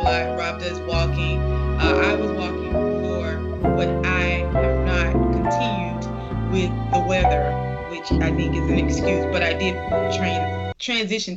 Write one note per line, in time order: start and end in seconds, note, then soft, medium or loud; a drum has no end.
0.02 0.90 E2 medium
0.02 3.60 G#3 medium
0.02 3.60 B3 medium
0.02 3.60 F#4 medium
0.02 3.60 D#5 medium
0.02 1.80 F#5 medium
0.07 1.81 B4 soft
0.07 1.81 D#5 medium
0.93 1.80 C#2 medium
1.82 2.70 D#2 medium
1.82 3.21 G#3 soft
1.82 3.21 D#4 soft
1.82 3.21 E4 soft
1.82 1.87 F#4 soft
1.87 2.74 F#4 soft
1.87 2.75 G#4 soft
1.87 2.77 C#5 medium
2.71 3.59 E2 medium
2.71 3.59 D#5 medium
2.75 3.60 F#4 soft
2.75 3.60 G#4 soft
3.60 4.49 D2 medium
3.60 7.15 F3 medium
3.60 4.17 F3 soft
3.60 5.39 G3 medium
3.60 4.17 G3 soft
3.60 5.39 D4 medium
3.60 5.39 C5 medium
3.64 4.17 C4 soft
3.64 4.18 F4 soft
3.64 5.40 A4 medium
3.64 4.56 C5 soft
3.64 4.56 F5 medium
4.52 5.39 C2 medium
4.52 5.39 E5 medium
4.56 5.40 G4 medium
4.56 5.40 C5 medium
5.14 5.40 B2 medium
5.14 5.40 A3 soft
5.14 5.40 E4 medium
5.14 5.40 F4 medium
5.40 6.28 B1 medium
5.40 7.18 A3 medium
5.40 7.18 B3 medium
5.40 8.94 G4 medium
5.45 7.18 D5 medium
5.45 7.18 F5 medium
5.45 6.97 A5 medium
6.31 7.18 A1 medium
6.93 7.19 G5 medium
7.19 7.75 C2 medium
7.19 10.73 B4 medium
7.24 8.98 B4 medium
7.24 8.98 D5 medium
7.24 9.06 F#5 medium
7.80 muted upright bass stroke soft
8.10 8.97 D2 medium
8.10 8.64 C#3 soft
8.10 8.64 F3 soft
8.10 8.64 C4 soft
8.10 8.63 D#4 soft
8.69 9.46 D3 medium
8.69 9.47 B3 soft
8.69 9.47 C4 soft
8.69 9.47 E4 medium
8.98 9.86 E2 medium
8.98 10.73 F#5 medium
9.03 9.92 G4 medium
9.03 9.92 B4 medium
9.03 9.86 D5 medium
9.87 10.73 F#2 medium
9.92 10.73 G4 soft
9.92 10.73 B4 soft
9.92 10.73 E5 medium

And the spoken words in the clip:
lot. Rob does walking. Uh, i was walking before but i have not continued with the weather which i think is an excuse but i did train transition